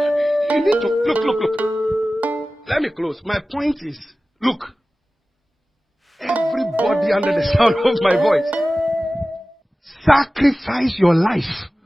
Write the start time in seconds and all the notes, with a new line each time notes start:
Already playing: D4 D5
0.50 D4
0.65 D5
0.72 A#3 A#4
1.16 A3 A4
1.59 A3 A4
2.23 D4
6.29 F4
6.34 E4 E5
6.72 E5
6.79 D4 D5
7.22 D4 D5
7.66 A#3 A#4
8.11 D4 D5
8.53 E4 E5